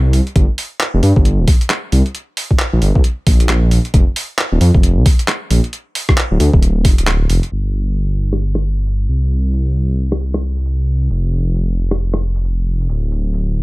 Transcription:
Already playing: detuned saw bass C2
0.13 open hi-hat
0.27 closed hi-hat
0.36 detuned saw bass G1, kick, closed hi-hat
0.58 open hi-hat
0.80 clap, closed hi-hat
0.94 detuned saw bass F1
1.03 detuned saw bass G2, open hi-hat
1.16 detuned saw bass G1, kick
1.25 closed hi-hat
1.39 detuned saw bass D1
1.48 kick, open hi-hat
1.61 closed hi-hat
1.70 cross-stick, clap, closed hi-hat
1.92 detuned saw bass C2, open hi-hat
2.06 closed hi-hat
2.15 closed hi-hat
2.37 open hi-hat
2.51 kick
2.59 clap, closed hi-hat
2.73 detuned saw bass A#1
2.82 detuned saw bass G1, open hi-hat
2.95 detuned saw bass C2, kick
3.04 closed hi-hat
3.27 detuned saw bass A#1, kick, open hi-hat
3.40 closed hi-hat
3.49 cross-stick, clap, closed hi-hat
3.71 open hi-hat
3.85 closed hi-hat
3.94 detuned saw bass F1, kick, closed hi-hat
4.16 open hi-hat
4.39 clap, closed hi-hat
4.52 detuned saw bass D#1
4.61 detuned saw bass F2, open hi-hat
4.74 detuned saw bass F1, kick
4.83 closed hi-hat
4.97 detuned saw bass C2
5.06 kick, open hi-hat
5.19 closed hi-hat
5.28 cross-stick, clap, closed hi-hat
5.50 detuned saw bass A#1, open hi-hat
5.64 closed hi-hat
5.73 closed hi-hat
5.95 open hi-hat
6.09 kick, cross-stick
6.18 clap, closed hi-hat
6.31 detuned saw bass D1
6.40 detuned saw bass D2, open hi-hat
6.53 detuned saw bass D1, kick
6.62 closed hi-hat
6.85 detuned saw bass F1, kick, open hi-hat
6.98 detuned saw bass D1, closed hi-hat
7.07 cross-stick, clap, closed hi-hat
7.30 detuned saw bass F1, open hi-hat
7.43 closed hi-hat
7.52 detuned saw bass G1, closed hi-hat
7.74 closed hi-hat
7.97 closed hi-hat
8.33 cross-stick
8.41 closed hi-hat
8.55 cross-stick
8.78 closed hi-hat
8.86 closed hi-hat
9.09 detuned saw bass C2
9.22 closed hi-hat
9.31 closed hi-hat
9.54 closed hi-hat
9.76 closed hi-hat
10.12 cross-stick
10.21 closed hi-hat
10.34 cross-stick
10.57 closed hi-hat
10.66 closed hi-hat
11.02 closed hi-hat
11.10 detuned saw bass F1, closed hi-hat
11.33 closed hi-hat
11.55 closed hi-hat
11.91 cross-stick
12.00 closed hi-hat
12.14 cross-stick
12.36 closed hi-hat
12.45 closed hi-hat
12.81 closed hi-hat
12.89 detuned saw bass D1, closed hi-hat
13.12 closed hi-hat
13.34 closed hi-hat

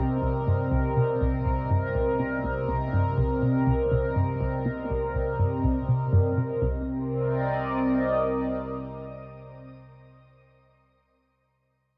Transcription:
Already playing: synth drone C2, analog synth pad C3 C4 A#4 D5 D#5
0.00 synth arpeggio sound C2
0.23 synth arpeggio sound C2
0.47 synth arpeggio sound G2
0.72 synth arpeggio sound C2
0.97 synth arpeggio sound C3
1.21 synth arpeggio sound C2
1.46 synth arpeggio sound C2
1.70 synth arpeggio sound G2
1.95 synth arpeggio sound C2
2.19 synth arpeggio sound C3
2.44 synth arpeggio sound C2
2.69 synth arpeggio sound C2
2.93 synth arpeggio sound G2
3.18 synth arpeggio sound C2
3.42 synth arpeggio sound C3
3.67 synth arpeggio sound C2
3.91 synth arpeggio sound C2
4.16 synth arpeggio sound G2
4.41 synth arpeggio sound C2
4.65 synth arpeggio sound C3
4.90 synth arpeggio sound C2
5.14 synth arpeggio sound C2
5.39 synth arpeggio sound G2
5.64 synth arpeggio sound C2
5.88 synth arpeggio sound C3
6.13 synth arpeggio sound G2
6.37 synth arpeggio sound C3
6.62 synth arpeggio sound C2, synth drone C2, analog synth pad C3
6.69 analog synth pad C4
6.77 analog synth pad A#4
6.84 analog synth pad D5
6.92 analog synth pad D#5

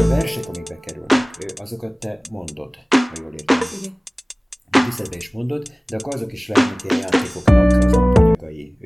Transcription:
Already playing: 808-style bass A1
0.21 closed hi-hat
0.43 closed hi-hat
0.55 closed hi-hat
0.67 closed hi-hat
0.89 closed hi-hat
1.11 snare, clap, closed hi-hat
1.34 closed hi-hat
1.42 closed hi-hat
1.49 closed hi-hat
1.57 closed hi-hat
2.03 closed hi-hat
2.25 closed hi-hat
2.48 closed hi-hat
2.93 snare, clap, closed hi-hat
3.16 closed hi-hat
3.39 closed hi-hat
3.50 cross-stick, snare, clap
3.61 cross-stick, open hi-hat
3.84 closed hi-hat
4.07 closed hi-hat
4.18 closed hi-hat
4.30 closed hi-hat
4.52 closed hi-hat
4.75 snare, clap, closed hi-hat
4.98 closed hi-hat
5.05 closed hi-hat
5.13 closed hi-hat
5.21 closed hi-hat
5.66 closed hi-hat
5.89 closed hi-hat
6.00 closed hi-hat
6.12 closed hi-hat
6.57 snare, clap, closed hi-hat
6.79 closed hi-hat
6.91 snare
7.02 closed hi-hat
7.08 closed hi-hat
7.14 cross-stick, snare, clap, closed hi-hat
7.19 closed hi-hat
7.25 open hi-hat
7.47 808-style bass B1, grand piano D4 D5, kick, closed hi-hat
7.71 closed hi-hat
7.82 closed hi-hat
7.93 grand piano B3 B4, closed hi-hat
8.16 808-style bass A1, grand piano A3 A4, kick, closed hi-hat

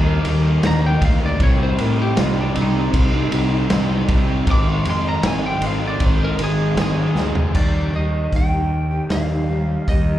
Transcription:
Already playing: fingered electric bass D#2, overdriven electric guitar D#3 A#3 D#4, lead electric guitar D#4
0.06 distorted electric guitar G3 A#3 D#4
0.25 fingered electric bass D#2, distorted electric guitar D#3 G3 A#3 D#4, ride
0.43 overdriven electric guitar G3 A#3 D#4
0.62 fingered electric bass D#2, distorted electric guitar D#3 G3 A#3 D#4, snare, ride
0.67 lead electric guitar A#5
0.82 distorted electric guitar G3 A#3 D#4
0.86 lead electric guitar G5
1.00 fingered electric bass D2, distorted electric guitar D#3 G3 A#3 D#4, kick, ride
1.05 lead electric guitar F5
1.20 distorted electric guitar G3 A#3 D#4
1.26 lead electric guitar D5
1.40 fingered electric bass C2, distorted electric guitar C3 G3 C4 D#4, lead electric guitar C#5, kick, ride
1.58 overdriven electric guitar G3 C4 D#4
1.63 lead electric guitar C5
1.78 fingered electric bass A2, distorted electric guitar C3 G3 C4 D#4, lead electric guitar A#4, ride
1.96 distorted electric guitar G3 C4 D#4
2.02 lead electric guitar G4
2.15 fingered electric bass C2, distorted electric guitar C3 G3 C4 D#4, snare, ride
2.20 lead electric guitar F4
2.41 lead electric guitar D4
2.53 fingered electric bass C2, overdriven electric guitar C3 G3 C4 D#4, muted distorted electric guitar stroke, ride
2.57 overdriven electric guitar C3, lead electric guitar D#4
2.73 distorted electric guitar G3 C4 D#4
2.94 fingered electric bass C2, kick, ride
3.13 distorted electric guitar G3 C4 D#4
3.31 fingered electric bass C2, distorted electric guitar C3 G3 C4 D#4, ride
3.50 overdriven electric guitar G3 C4 D#4
3.70 fingered electric bass C2, distorted electric guitar C3 G3 C4 D#4, snare, ride
3.88 distorted electric guitar G3 C4 D#4
4.07 fingered electric bass C2, distorted electric guitar C3 G3 C4 D#4, kick, ride
4.27 distorted electric guitar G3 C4 D#4
4.46 fingered electric bass G#1, distorted electric guitar G#2 D#3 G#3 C4 D#4, kick, ride
4.51 lead electric guitar D6
4.65 overdriven electric guitar G#3 C4 D#4
4.69 lead electric guitar C#6
4.84 fingered electric bass F2, distorted electric guitar D#3 G#3 C4 D#4, ride
4.91 lead electric guitar C6
5.03 distorted electric guitar G#3 C4 D#4
5.09 lead electric guitar A#5
5.22 fingered electric bass G#1, distorted electric guitar G#2 D#3 G#3 C4 D#4, snare, ride
5.27 lead electric guitar G#5
5.46 lead electric guitar G5
5.61 fingered electric bass G#1, overdriven electric guitar G#2 D#3 G#3 C4 D#4, muted distorted electric guitar stroke, ride
5.67 lead electric guitar F5
5.80 distorted electric guitar G#3 C4 D#4
5.87 lead electric guitar D5
6.00 fingered electric bass G#1, kick, ride
6.06 lead electric guitar C5
6.20 distorted electric guitar G#3 C4 D#4
6.24 lead electric guitar A#4
6.39 fingered electric bass G#1, distorted electric guitar D#3 G#3 C4 D#4, ride
6.44 lead electric guitar G#4
6.57 overdriven electric guitar G#3 C4 D#4
6.77 fingered electric bass G#1, distorted electric guitar G#2 D#3 G#3 C4 D#4, snare, ride
6.81 lead electric guitar G#4
6.98 distorted electric guitar G#3 C4 D#4
7.15 fingered electric bass D2, distorted electric guitar D#3 G#3 C4 D#4, snare
7.35 distorted electric guitar G#3 C4 D#4, floor tom
7.54 fingered electric bass D#2, steel-string acoustic guitar D#3 G3 A#3 D#4 G4, lead electric guitar D5, kick, crash
7.93 fingered electric bass D#2, steel-string acoustic guitar G3 A#3 D#4 G4, lead electric guitar D#5
8.32 fingered electric bass D#2, steel-string acoustic guitar D#3 G3 A#3 D#4 G4, kick, open hi-hat
8.36 lead electric guitar G5
8.52 steel-string acoustic guitar A#3 D#4 G4
8.72 muted steel-string acoustic guitar stroke
8.90 steel-string acoustic guitar A#3 D#4 G4
9.09 fingered electric bass D#2, lead electric guitar F5, snare, open hi-hat
9.30 steel-string acoustic guitar A#3 D#4 G4
9.49 steel-string acoustic guitar G3 A#3 D#4 G4
9.87 fingered electric bass D#2, steel-string acoustic guitar D#3 G3 A#3 D#4 G4, lead electric guitar D#5, kick, open hi-hat
10.08 steel-string acoustic guitar A#3 D#4 G4

